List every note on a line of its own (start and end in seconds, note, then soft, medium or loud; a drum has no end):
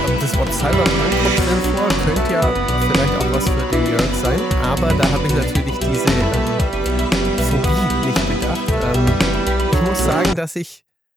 0.00 1.34 G3 medium
0.00 1.34 E4 medium
0.00 0.59 B4 loud
0.00 1.34 E5 medium
0.00 riser medium
0.07 0.17 B1 loud
0.07 0.15 B3 medium
0.07 0.17 B4 loud
0.07 closed hi-hat medium
0.21 0.28 E4 medium
0.21 closed hi-hat medium
0.34 0.43 B1 medium
0.34 0.41 G4 medium
0.34 0.40 B4 medium
0.34 kick loud
0.34 closed hi-hat medium
0.34 reverse cymbal medium
0.46 0.56 F#1 medium
0.46 0.53 E4 medium
0.46 0.58 B4 medium
0.46 snare soft
0.46 closed hi-hat soft
0.59 0.78 B1 medium
0.59 1.39 G3 loud
0.59 0.64 G4 medium
0.59 closed hi-hat medium
0.73 0.80 E4 loud
0.73 0.77 E5 loud
0.73 closed hi-hat medium
0.73 mid tom medium
0.86 1.05 F#1 loud
0.86 0.93 B3 medium
0.86 0.96 B4 medium
0.86 snare loud
0.86 closed hi-hat medium
0.99 1.07 E4 medium
0.99 closed hi-hat soft
1.12 1.31 B1 loud
1.12 1.20 G4 medium
1.12 1.22 B4 loud
1.12 closed hi-hat medium
1.25 1.29 E4 medium
1.25 1.36 B4 medium
1.25 closed hi-hat medium
1.38 1.57 B1 loud
1.38 2.18 F#3 loud
1.38 5.51 F#3 medium
1.38 5.51 B3 medium
1.38 1.49 B3 medium
1.38 1.45 B3 medium
1.38 5.51 D4 medium
1.38 2.12 F#4 loud
1.38 9.69 B4 medium
1.38 5.51 D5 medium
1.38 kick loud
1.38 closed hi-hat medium
1.38 crash loud
1.51 1.59 D4 medium
1.51 closed hi-hat soft
1.64 1.73 B1 loud
1.64 1.71 D4 loud
1.64 1.69 F#4 medium
1.64 closed hi-hat medium
1.77 1.87 B3 medium
1.77 1.89 B4 medium
1.77 closed hi-hat medium
1.90 2.09 F#1 loud
1.90 1.98 D5 loud
1.90 snare loud
1.90 closed hi-hat medium
2.03 2.13 B3 loud
2.03 2.15 B4 medium
2.03 mid tom medium
2.16 2.26 B1 loud
2.16 2.41 A3 loud
2.16 2.28 B3 medium
2.16 2.26 F#4 loud
2.16 2.40 A4 loud
2.16 closed hi-hat medium
2.29 2.37 D4 medium
2.29 closed hi-hat medium
2.42 2.52 B1 medium
2.42 3.22 B3 loud
2.42 2.47 F#4 medium
2.42 2.49 F#4 medium
2.42 3.17 B4 loud
2.42 kick loud
2.42 closed hi-hat medium
2.55 2.65 F#1 medium
2.55 2.62 B3 medium
2.55 2.67 B4 medium
2.55 closed hi-hat soft
2.68 2.87 B1 loud
2.68 2.76 D5 loud
2.68 closed hi-hat medium
2.81 2.85 B4 loud
2.81 2.93 B4 medium
2.81 closed hi-hat medium
2.94 3.13 F#1 loud
2.94 3.06 B3 medium
2.94 3.04 F#4 medium
2.94 snare loud
2.94 closed hi-hat medium
3.07 3.15 D4 medium
3.07 closed hi-hat soft
3.20 3.39 B1 loud
3.20 3.46 G3 loud
3.20 3.30 F#4 loud
3.20 3.25 F#4 medium
3.20 3.45 G4 loud
3.20 closed hi-hat medium
3.34 3.38 B3 medium
3.34 3.45 B4 medium
3.34 closed hi-hat medium
3.46 3.66 B1 loud
3.46 3.71 F#3 medium
3.46 3.53 B3 medium
3.46 3.71 F#4 loud
3.46 3.54 D5 loud
3.46 kick loud
3.46 closed hi-hat medium
3.60 3.71 B4 medium
3.60 closed hi-hat soft
3.72 3.82 B1 medium
3.72 4.10 E3 loud
3.72 3.84 B3 medium
3.72 3.79 D4 loud
3.72 4.21 E4 medium
3.72 closed hi-hat medium
3.86 3.96 B3 medium
3.86 3.93 D4 medium
3.86 closed hi-hat medium
3.99 4.18 F#1 loud
3.99 4.03 F#4 medium
3.99 snare loud
3.99 closed hi-hat medium
4.12 4.22 B3 loud
4.12 4.23 B4 medium
4.25 4.34 B1 loud
4.25 5.25 F#3 loud
4.25 4.35 F#4 loud
4.25 5.25 F#4 medium
4.25 4.33 D5 loud
4.25 closed hi-hat medium
4.38 4.49 B4 medium
4.38 closed hi-hat medium
4.51 4.60 B1 medium
4.51 4.63 B3 medium
4.51 4.57 F#4 medium
4.51 kick loud
4.51 closed hi-hat medium
4.64 4.73 F#1 medium
4.64 4.71 B3 medium
4.64 4.72 D4 medium
4.64 closed hi-hat soft
4.77 4.96 B1 loud
4.77 4.82 F#4 medium
4.77 closed hi-hat medium
4.90 4.94 B4 loud
4.90 5.02 B4 medium
4.90 closed hi-hat medium
4.90 mid tom medium
5.03 5.22 F#1 loud
5.03 5.13 F#4 medium
5.03 5.11 D5 loud
5.03 snare loud
5.03 closed hi-hat medium
5.16 5.28 B4 medium
5.16 closed hi-hat soft
5.29 5.48 B1 loud
5.29 5.41 B3 medium
5.29 5.39 F#4 loud
5.29 closed hi-hat medium
5.42 5.46 B3 medium
5.42 5.50 D4 medium
5.42 closed hi-hat medium
5.55 5.74 B1 loud
5.55 9.69 G3 medium
5.55 9.69 B3 medium
5.55 5.62 E4 medium
5.55 10.34 E4 medium
5.55 5.60 G4 medium
5.55 9.69 E5 medium
5.55 kick loud
5.55 closed hi-hat medium
5.68 5.80 B4 medium
5.68 closed hi-hat soft
5.81 5.91 B1 medium
5.81 6.09 G3 medium
5.81 6.06 G4 medium
5.81 5.88 G4 loud
5.81 5.89 E5 loud
5.81 closed hi-hat medium
5.95 6.04 E4 medium
5.95 6.06 B4 medium
5.95 closed hi-hat medium
6.07 6.26 F#1 loud
6.07 6.61 A3 loud
6.07 6.19 B3 medium
6.07 6.56 A4 medium
6.07 snare loud
6.07 closed hi-hat medium
6.21 6.28 E4 medium
6.21 6.31 E4 loud
6.21 mid tom medium
6.33 6.43 B1 loud
6.33 6.38 G4 medium
6.33 6.44 B4 loud
6.33 closed hi-hat medium
6.47 6.58 B4 medium
6.47 closed hi-hat medium
6.59 6.69 B1 medium
6.59 7.11 G3 loud
6.59 7.08 G4 medium
6.59 6.66 B4 medium
6.59 6.67 E5 loud
6.59 kick loud
6.59 closed hi-hat medium
6.73 6.82 F#1 loud
6.73 6.79 E4 medium
6.73 6.84 B4 medium
6.73 closed hi-hat soft
6.86 7.05 B1 medium
6.86 6.97 B3 medium
6.86 closed hi-hat medium
6.99 7.07 E4 medium
6.99 7.03 E5 loud
6.99 closed hi-hat medium
7.11 7.31 F#1 medium
7.11 7.66 G3 loud
7.11 7.60 G4 medium
7.11 7.17 G4 medium
7.11 7.22 B4 medium
7.11 snare loud
7.11 closed hi-hat medium
7.25 7.37 B4 medium
7.25 closed hi-hat soft
7.38 7.57 B1 loud
7.38 7.48 B4 loud
7.38 7.46 E5 loud
7.38 closed hi-hat medium
7.51 7.55 E4 medium
7.51 7.63 B4 medium
7.51 closed hi-hat medium
7.64 7.83 B1 loud
7.64 7.76 B3 medium
7.64 8.42 B3 loud
7.64 7.71 E4 medium
7.64 8.38 B4 loud
7.64 kick loud
7.64 closed hi-hat medium
7.77 7.85 E4 medium
7.77 closed hi-hat soft
7.90 8.00 B1 loud
7.90 7.95 G4 medium
7.90 7.97 G4 loud
7.90 closed hi-hat medium
8.03 8.13 E4 medium
8.03 8.15 B4 medium
8.03 closed hi-hat medium
8.16 8.35 F#1 loud
8.16 8.24 E5 loud
8.16 snare loud
8.16 closed hi-hat medium
8.29 8.39 E4 loud
8.29 8.41 B4 medium
8.42 8.52 B1 loud
8.42 8.54 B3 medium
8.42 8.52 B4 loud
8.42 closed hi-hat medium
8.55 8.63 E4 medium
8.55 closed hi-hat medium
8.68 8.78 B1 loud
8.68 8.96 A3 loud
8.68 8.73 G4 medium
8.68 8.93 A4 medium
8.68 8.75 B4 medium
8.68 kick loud
8.68 closed hi-hat medium
8.81 8.91 F#1 medium
8.81 8.88 E4 medium
8.81 8.93 B4 medium
8.81 closed hi-hat soft
8.94 9.13 B1 loud
8.94 9.72 G3 loud
8.94 9.69 G4 loud
8.94 9.02 E5 loud
8.94 closed hi-hat medium
9.07 9.19 B4 medium
9.07 9.12 E5 loud
9.07 closed hi-hat medium
9.07 mid tom medium
9.20 9.39 F#1 loud
9.20 9.32 B3 medium
9.20 9.31 B4 medium
9.20 snare loud
9.20 closed hi-hat medium
9.33 9.41 E4 medium
9.33 closed hi-hat soft
9.46 9.66 B1 loud
9.46 9.51 G4 medium
9.46 9.57 B4 loud
9.46 closed hi-hat medium
9.60 9.64 E4 medium
9.60 9.71 B4 medium
9.60 closed hi-hat medium
9.72 9.92 B1 loud
9.72 10.26 F#3 loud
9.72 10.34 A3 medium
9.72 10.34 D4 medium
9.72 9.79 D4 medium
9.72 10.21 F#4 loud
9.72 10.34 F#4 medium
9.72 9.80 A4 loud
9.72 10.34 D5 medium
9.72 kick loud
9.72 closed hi-hat medium
9.86 9.97 F#4 medium
9.86 closed hi-hat soft
9.99 10.08 B1 medium
9.99 10.10 A3 medium
9.99 10.05 F#4 loud
9.99 closed hi-hat medium
10.12 10.19 D4 medium
10.12 10.22 D4 medium
10.12 closed hi-hat soft
10.24 10.34 F#1 loud
10.24 10.34 G3 loud
10.24 10.29 E4 medium
10.24 10.34 G4 loud
10.24 snare loud
10.24 closed hi-hat medium